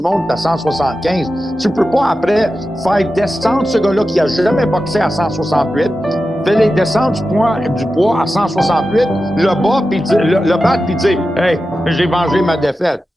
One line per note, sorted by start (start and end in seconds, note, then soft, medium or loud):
0.12 2.34 A1 soft
0.12 0.68 A5 medium
0.67 1.58 E2 soft
0.67 1.80 G5 medium
1.25 2.15 C4 soft
1.77 2.70 E3 soft
1.77 2.36 F5 medium
2.35 4.48 A1 soft
2.35 2.92 E5 medium
2.90 3.77 E2 soft
2.90 3.45 D5 soft
3.43 4.30 C4 soft
3.43 4.50 C5 medium
3.98 4.52 E3 soft
4.49 6.54 G#1 soft
4.49 5.54 B4 medium
5.05 5.86 G#2 soft
5.52 6.37 B3 soft
5.52 6.05 E5 medium
6.04 6.88 E3 soft
6.04 6.57 D5 medium
6.55 8.57 G#1 soft
6.55 8.59 E5 medium
7.07 7.89 G#2 soft
7.57 8.40 B3 soft
8.09 8.60 E3 soft
8.58 10.59 G1 soft
8.58 10.10 G5 medium
9.10 9.91 G2 soft
9.60 10.42 B3 soft
10.09 10.63 E3 soft
10.09 10.62 E5 medium
10.61 11.68 F2 medium
10.61 12.28 F5 medium
11.16 11.67 D4 soft
11.16 11.68 F4 soft
11.72 12.66 E2 soft
12.28 12.66 D4 soft
12.28 12.66 F4 soft
12.28 12.66 B5 medium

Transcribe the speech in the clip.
monde à 175. Tu peux pas après faire descendre ce gars-là qui a jamais boxé à 168, fais-les descendre du poids, du poids à 168, le bas, puis le, le battre, puis dire Hey, j'ai vengé ma défaite.